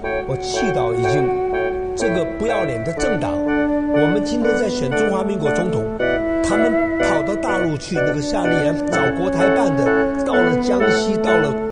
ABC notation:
X:1
M:3/4
L:1/8
Q:1/4=62
K:A
V:1 name="Oboe"
=g g g g g g | f f f f f f | f f f f f f | f f f f f f |]
V:2 name="Clarinet"
c c c c c c | d d d d d d | d d d d d d | A A A A A A |]
V:3 name="Flute"
f4 e2 | d3 B A2 | e3 z d2 | c3 B A2 |]
V:4 name="French horn"
F4 E2 | D3 B, A,2 | E3 z D2 | C3 B, A,2 |]
V:5 name="Bassoon" clef=bass
A,, A,, A,, A,, A,, A,, | D, D, D, D, D, D, | B,, B,, B,, B,, B,, B,, | A,, A,, A,, A,, A,, A,, |]